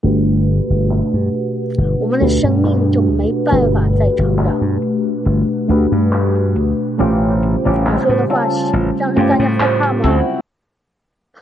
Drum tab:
HH |x-x-x-x-x-x-xxx-|x-x-x-x-x-x-xxx-|x-x-x-x-x-x-xxx-|
CP |----x-------x---|----x-------x---|----x-------x---|